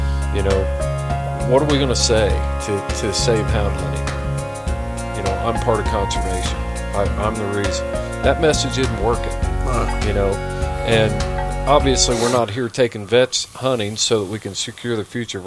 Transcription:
Already playing: C#2 C#3 C#4 F4 G#4 F5
0.22 G#3, shaker
0.39 shaker
0.50 F3 C#5, kick, clap, shaker
0.80 C#2 C#4 D#5, shaker
0.98 shaker
1.10 C#3 F5, kick, shaker
1.39 C#2 F4 C#5, shaker
1.58 shaker
1.70 F3, kick, clap, shaker
2.00 C#4, shaker
2.17 shaker
2.30 C#3 D#5, kick, shaker
2.60 G#3, shaker
2.77 shaker
2.89 F3, kick, clap, shaker
2.94 shaker
2.98 shaker
3.02 shaker
3.06 shaker
3.09 shaker
3.13 shaker
3.16 C#2 C#4, shaker
3.19 shaker
3.36 shaker
3.48 C#3, kick, shaker
3.78 C#2 F4, shaker
3.96 shaker
4.08 F3, kick, clap, shaker
4.24 C#2
4.38 G#1 C#4, shaker
4.55 shaker
4.67 A#1 A#2 A#4 F5, kick, shaker
4.97 A#3, shaker
5.14 shaker
5.25 F3 F5, kick, clap, shaker
5.55 A#1 C#4 G#5, shaker
5.74 shaker
5.86 A#2 A#5, kick, shaker
6.15 A#1 F4 F5, shaker
6.21 shaker
6.25 shaker
6.29 shaker
6.33 shaker
6.37 shaker
6.40 shaker
6.43 F3, kick, clap, shaker
6.76 C#4, shaker
6.93 shaker
7.05 A#2, kick
7.22 shaker
7.35 A#3, shaker
7.53 shaker
7.65 F3 C#5, kick, clap, shaker
7.93 A#1 C#4 D#5, shaker
8.12 shaker
8.23 A#2 F5, kick, shaker
8.54 A#1 F4, shaker
8.71 shaker
8.84 F3, kick, clap, shaker
9.00 A#1
9.13 F1 C#4, shaker
9.31 shaker
9.42 F#1 F#2 C#4 F#4 F#5, kick, shaker
9.73 A#3, shaker
9.89 C#5, low woodblock, shaker
10.02 F#3, kick, clap, shaker
10.32 F#1 C#4, shaker
10.50 shaker
10.61 F#2 G#5, kick, shaker
10.79 C#5
10.91 F#1 F#4 F#5, shaker
11.09 shaker
11.20 F#3, kick, clap, shaker
11.38 low woodblock
11.51 C#4, shaker
11.67 C#5, shaker
11.80 F#2, kick, shaker
12.10 A#3, shaker
12.26 low woodblock, shaker

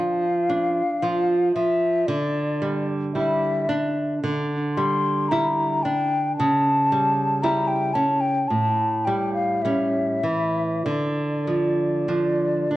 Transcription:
Already playing: F3 D4 F5
0.50 D4
1.02 F3 F4
1.54 F3 E5
2.06 D3 D5
2.62 G3
3.13 G3 E4 E5
3.69 D4
4.24 D3
4.75 G3 C6
5.29 G3 E4 A#5
5.83 D4 G5
6.37 C#3 A5
6.92 G3
7.42 G3 E4 A#5
7.68 G5
7.94 C#4 A5
8.20 G5
8.48 A2 A5
9.05 G3 G5
9.34 F5
9.62 G3 C#4 E5
10.24 E3
10.85 D3 D5
11.48 F3
12.08 F3 D4
12.71 D4

